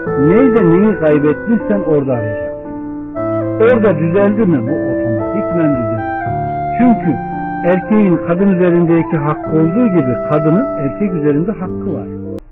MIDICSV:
0, 0, Header, 1, 3, 480
1, 0, Start_track
1, 0, Tempo, 1032702
1, 24, Time_signature, 3, 2, 24, 8
1, 2904, Tempo, 1065719
1, 4824, Tempo, 1149425
1, 5607, End_track
2, 0, Start_track
2, 0, Title_t, "Clarinet"
2, 0, Program_c, 0, 71
2, 30, Note_on_c, 0, 69, 99
2, 388, Note_on_c, 0, 71, 83
2, 395, Note_off_c, 0, 69, 0
2, 748, Note_on_c, 0, 72, 84
2, 755, Note_off_c, 0, 71, 0
2, 902, Note_off_c, 0, 72, 0
2, 989, Note_on_c, 0, 74, 82
2, 1211, Note_off_c, 0, 74, 0
2, 1466, Note_on_c, 0, 76, 90
2, 1587, Note_on_c, 0, 72, 81
2, 1594, Note_off_c, 0, 76, 0
2, 1697, Note_on_c, 0, 74, 74
2, 1704, Note_off_c, 0, 72, 0
2, 1820, Note_on_c, 0, 72, 80
2, 1827, Note_off_c, 0, 74, 0
2, 2171, Note_on_c, 0, 74, 87
2, 2178, Note_off_c, 0, 72, 0
2, 2411, Note_on_c, 0, 76, 89
2, 2418, Note_off_c, 0, 74, 0
2, 2774, Note_off_c, 0, 76, 0
2, 2777, Note_on_c, 0, 79, 82
2, 2888, Note_on_c, 0, 77, 93
2, 2895, Note_off_c, 0, 79, 0
2, 3257, Note_on_c, 0, 79, 75
2, 3264, Note_off_c, 0, 77, 0
2, 3615, Note_on_c, 0, 72, 78
2, 3622, Note_off_c, 0, 79, 0
2, 3855, Note_on_c, 0, 74, 65
2, 3862, Note_off_c, 0, 72, 0
2, 3999, Note_on_c, 0, 76, 54
2, 4006, Note_off_c, 0, 74, 0
2, 4055, Note_on_c, 0, 77, 51
2, 4062, Note_off_c, 0, 76, 0
2, 4092, Note_on_c, 0, 79, 54
2, 4099, Note_off_c, 0, 77, 0
2, 4128, Note_on_c, 0, 81, 57
2, 4135, Note_off_c, 0, 79, 0
2, 4162, Note_on_c, 0, 83, 55
2, 4169, Note_off_c, 0, 81, 0
2, 4192, Note_on_c, 0, 79, 53
2, 4199, Note_off_c, 0, 83, 0
2, 4223, Note_on_c, 0, 81, 57
2, 4230, Note_off_c, 0, 79, 0
2, 4269, Note_on_c, 0, 79, 50
2, 4276, Note_off_c, 0, 81, 0
2, 4302, Note_on_c, 0, 77, 56
2, 4309, Note_off_c, 0, 79, 0
2, 4336, Note_off_c, 0, 77, 0
2, 4339, Note_on_c, 0, 76, 85
2, 5058, Note_on_c, 0, 69, 61
2, 5065, Note_off_c, 0, 76, 0
2, 5212, Note_off_c, 0, 69, 0
2, 5297, Note_on_c, 0, 67, 46
2, 5451, Note_on_c, 0, 69, 45
2, 5458, Note_off_c, 0, 67, 0
2, 5515, Note_on_c, 0, 70, 40
2, 5521, Note_off_c, 0, 69, 0
2, 5576, Note_on_c, 0, 72, 39
2, 5583, Note_off_c, 0, 70, 0
2, 5607, Note_off_c, 0, 72, 0
2, 5607, End_track
3, 0, Start_track
3, 0, Title_t, "Grand piano"
3, 0, Program_c, 1, 0
3, 0, Control_c, 1, 64, 127
3, 29, Note_on_c, 1, 40, 64
3, 31, Control_c, 1, 64, 0
3, 95, Control_c, 1, 64, 127
3, 268, Note_on_c, 1, 54, 53
3, 505, Note_on_c, 1, 60, 54
3, 646, Note_off_c, 1, 54, 0
3, 743, Note_on_c, 1, 62, 53
3, 888, Note_off_c, 1, 60, 0
3, 986, Note_on_c, 1, 69, 56
3, 1129, Note_off_c, 1, 62, 0
3, 1231, Note_on_c, 1, 62, 52
3, 1369, Note_off_c, 1, 69, 0
3, 1446, Note_off_c, 1, 40, 0
3, 1466, Note_off_c, 1, 62, 0
3, 1470, Control_c, 1, 64, 0
3, 1472, Note_on_c, 1, 45, 63
3, 1532, Control_c, 1, 64, 127
3, 1699, Note_on_c, 1, 55, 52
3, 1936, Note_on_c, 1, 60, 48
3, 2077, Note_off_c, 1, 55, 0
3, 2176, Note_on_c, 1, 64, 45
3, 2319, Note_off_c, 1, 60, 0
3, 2418, Note_on_c, 1, 69, 54
3, 2562, Note_off_c, 1, 64, 0
3, 2664, Note_on_c, 1, 64, 44
3, 2806, Note_off_c, 1, 69, 0
3, 2889, Note_off_c, 1, 45, 0
3, 2906, Note_off_c, 1, 64, 0
3, 2910, Control_c, 1, 64, 0
3, 2910, Note_on_c, 1, 38, 59
3, 2994, Control_c, 1, 64, 127
3, 3149, Note_on_c, 1, 53, 46
3, 3389, Note_on_c, 1, 62, 44
3, 3530, Note_off_c, 1, 53, 0
3, 3631, Note_on_c, 1, 64, 39
3, 3768, Note_off_c, 1, 62, 0
3, 3867, Note_on_c, 1, 69, 45
3, 4008, Note_off_c, 1, 64, 0
3, 4110, Note_on_c, 1, 64, 43
3, 4247, Note_off_c, 1, 69, 0
3, 4326, Note_off_c, 1, 38, 0
3, 4346, Note_off_c, 1, 64, 0
3, 4348, Control_c, 1, 64, 0
3, 4349, Note_on_c, 1, 36, 50
3, 4412, Control_c, 1, 64, 127
3, 4591, Note_on_c, 1, 55, 34
3, 4837, Note_on_c, 1, 62, 35
3, 4966, Note_off_c, 1, 55, 0
3, 5060, Note_on_c, 1, 67, 35
3, 5205, Note_off_c, 1, 62, 0
3, 5282, Note_off_c, 1, 36, 0
3, 5297, Note_off_c, 1, 67, 0
3, 5297, Note_on_c, 1, 43, 41
3, 5302, Control_c, 1, 64, 0
3, 5385, Control_c, 1, 64, 127
3, 5548, Note_on_c, 1, 64, 26
3, 5551, Note_on_c, 1, 70, 27
3, 5607, Note_off_c, 1, 43, 0
3, 5607, Note_off_c, 1, 64, 0
3, 5607, Note_off_c, 1, 70, 0
3, 5607, End_track
0, 0, End_of_file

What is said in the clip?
neyde neyi kaybetmişsen orada arayacaksın. Orada düzeldi mi bu otomatikmen düzelir. Çünkü erkeğin kadın üzerindeki hakkı olduğu gibi kadının erkek üzerinde hakkı var.